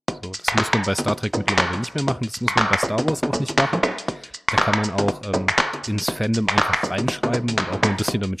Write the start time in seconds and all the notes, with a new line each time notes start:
0.08 kick, closed hi-hat, shaker
0.23 closed hi-hat
0.34 shaker
0.48 finger snap, closed hi-hat, shaker
0.58 kick, clap, closed hi-hat, shaker
0.73 finger snap, closed hi-hat
0.84 shaker
0.98 closed hi-hat, high conga, shaker
1.08 kick, closed hi-hat, shaker
1.23 closed hi-hat
1.33 high conga, low conga, shaker
1.48 finger snap, closed hi-hat, shaker
1.58 kick, clap, closed hi-hat
1.73 closed hi-hat, high conga
1.84 shaker
1.98 closed hi-hat, shaker
2.08 kick, closed hi-hat, shaker
2.23 closed hi-hat
2.34 shaker
2.48 finger snap, closed hi-hat, shaker
2.58 kick, clap, closed hi-hat, shaker
2.73 finger snap, closed hi-hat
2.83 kick, low conga, shaker
2.98 closed hi-hat, high conga, shaker
3.08 kick, closed hi-hat, shaker
3.23 closed hi-hat, high conga
3.33 high conga, low conga, shaker
3.48 closed hi-hat, high conga, shaker
3.58 kick, clap, closed hi-hat, high conga, shaker
3.73 closed hi-hat, low conga
3.83 finger snap, low conga, shaker
3.98 closed hi-hat, shaker
4.08 kick, closed hi-hat, shaker
4.24 closed hi-hat
4.34 shaker
4.48 finger snap, closed hi-hat, shaker
4.58 kick, clap, closed hi-hat, shaker
4.73 finger snap, closed hi-hat
4.84 shaker
4.98 closed hi-hat, high conga, shaker
5.08 kick, closed hi-hat, shaker
5.23 closed hi-hat
5.33 high conga, low conga, shaker
5.48 finger snap, closed hi-hat, shaker
5.58 kick, clap, closed hi-hat, shaker
5.73 closed hi-hat, high conga
5.84 shaker
5.98 closed hi-hat, shaker
6.08 kick, closed hi-hat, shaker
6.23 closed hi-hat
6.34 shaker
6.49 finger snap, closed hi-hat, shaker
6.58 kick, clap, closed hi-hat, shaker
6.73 finger snap, closed hi-hat
6.83 kick, low conga, shaker
6.98 closed hi-hat, high conga, shaker
7.08 kick, closed hi-hat, shaker
7.23 closed hi-hat, high conga
7.33 high conga, low conga, shaker
7.48 closed hi-hat, high conga, shaker
7.58 kick, clap, closed hi-hat, high conga, shaker
7.72 closed hi-hat, low conga
7.83 finger snap, low conga, shaker
7.98 closed hi-hat, shaker
8.08 kick, closed hi-hat, shaker
8.23 closed hi-hat